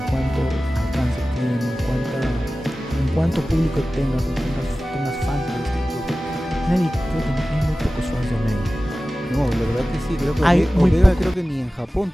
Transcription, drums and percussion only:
0.07 kick loud
0.07 ride medium
0.07 tambourine medium
0.33 snare soft
0.33 tambourine soft
0.50 snare soft
0.50 ride medium
0.75 kick medium
0.75 tambourine medium
0.93 snare loud
0.93 ride medium
0.93 tambourine medium
1.18 tambourine soft
1.36 ride medium
1.61 tambourine medium
1.79 kick loud
1.79 ride medium
1.79 tambourine medium
2.04 snare soft
2.04 tambourine soft
2.22 snare medium
2.22 ride medium
2.47 tambourine medium
2.64 snare loud
2.64 ride medium
2.64 tambourine medium
2.90 snare soft
2.90 tambourine soft
3.08 ride medium
3.32 snare medium
3.32 tambourine medium
3.50 kick loud
3.50 ride medium
3.50 tambourine medium
3.75 snare medium
3.75 tambourine soft
3.94 ride medium
4.18 kick medium
4.18 tambourine medium
4.36 snare loud
4.36 ride medium
4.36 tambourine medium
4.62 tambourine soft
4.79 ride medium
5.05 tambourine medium
5.22 kick loud
5.22 open hi-hat medium
5.22 tambourine medium
5.48 snare soft
5.48 tambourine soft
5.65 ride medium
5.90 tambourine medium
6.07 snare loud
6.07 ride medium
6.07 tambourine medium
6.33 snare soft
6.33 tambourine soft
6.51 snare soft
6.51 ride medium
6.76 tambourine medium
6.93 kick loud
6.93 ride medium
6.93 tambourine medium
7.19 snare soft
7.19 tambourine soft
7.37 snare soft
7.37 ride medium
7.61 kick medium
7.61 tambourine medium
7.79 snare loud
7.79 ride medium
7.79 tambourine medium
8.04 tambourine soft
8.23 ride medium
8.48 tambourine medium
8.65 kick loud
8.65 ride medium
8.65 tambourine medium
8.90 snare soft
8.90 tambourine soft
9.09 ride medium
9.34 tambourine medium
9.51 snare loud
9.51 ride medium
9.51 tambourine medium
9.76 snare soft
9.76 tambourine soft
9.94 ride medium
10.19 snare soft
10.19 tambourine medium
10.37 kick loud
10.37 ride medium
10.37 tambourine medium
10.63 snare medium
10.63 tambourine soft
10.80 ride medium
11.05 kick loud
11.05 tambourine medium
11.22 snare loud
11.22 ride medium
11.22 tambourine medium

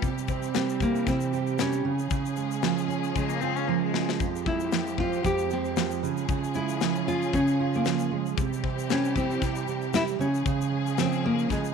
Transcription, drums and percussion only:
0.02 kick loud
0.02 shaker medium
0.18 shaker medium
0.28 kick medium
0.28 shaker medium
0.43 shaker medium
0.54 snare loud
0.54 shaker medium
0.69 shaker medium
0.80 kick medium
0.80 shaker medium
0.95 shaker medium
1.07 kick loud
1.07 snare soft
1.07 shaker medium
1.21 shaker medium
1.33 shaker medium
1.47 shaker soft
1.59 snare loud
1.59 shaker medium
1.73 shaker medium
1.99 shaker medium
2.11 kick loud
2.11 shaker medium
2.26 shaker medium
2.37 shaker medium
2.51 shaker medium
2.63 snare loud
2.63 shaker medium
2.78 shaker medium
2.90 shaker medium
3.04 shaker medium
3.16 kick loud
3.16 shaker medium
3.29 shaker medium
3.41 shaker soft
3.56 shaker soft
3.94 snare loud
4.09 snare medium
4.20 kick loud
4.20 shaker medium
4.36 shaker medium
4.46 kick medium
4.60 shaker medium
4.72 snare loud
4.72 shaker medium
4.87 shaker medium
4.98 kick medium
5.13 shaker soft
5.25 kick loud
5.25 shaker medium
5.38 shaker medium
5.51 shaker medium
5.65 shaker soft
5.77 snare loud
5.77 shaker medium
5.91 shaker medium
6.04 shaker medium
6.17 shaker medium
6.29 kick loud
6.29 shaker medium
6.44 shaker medium
6.54 shaker medium
6.69 shaker medium
6.81 snare loud
6.81 shaker medium
6.96 shaker medium
7.08 shaker medium
7.22 shaker soft
7.33 kick medium
7.33 shaker medium
7.48 shaker medium
7.74 shaker soft
7.85 snare loud
7.85 shaker medium
7.99 shaker medium
8.26 shaker soft
8.38 kick loud
8.38 shaker medium
8.53 shaker medium
8.64 kick medium
8.79 shaker medium
8.90 snare loud
8.90 shaker medium
9.05 shaker medium
9.16 kick medium
9.16 shaker medium
9.31 shaker soft
9.42 kick loud
9.42 snare soft
9.42 shaker medium
9.56 shaker medium
9.68 shaker medium
9.82 shaker soft
9.94 snare loud
9.94 shaker medium
10.08 shaker medium
10.21 shaker medium
10.35 shaker medium
10.46 kick loud
10.46 shaker medium
10.61 shaker medium
10.87 shaker medium
10.98 snare loud
10.98 shaker medium
11.12 shaker medium
11.39 shaker soft
11.50 kick medium
11.50 snare soft
11.50 shaker medium
11.65 shaker medium

